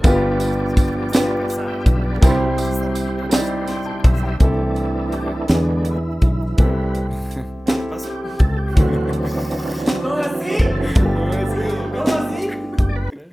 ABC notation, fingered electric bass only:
X:1
M:6/8
L:1/8
Q:3/8=55
K:C
V:1 name="Fingered electric bass" clef=bass
G,,,4- G,,, B,,, | C,,4- C,, B,,, | C,,3 E,,2 B,,, | C,,4- C,, _D,, |
D,,4- D,, ^F,,, | G,,,4- G,,, ^F,,, |]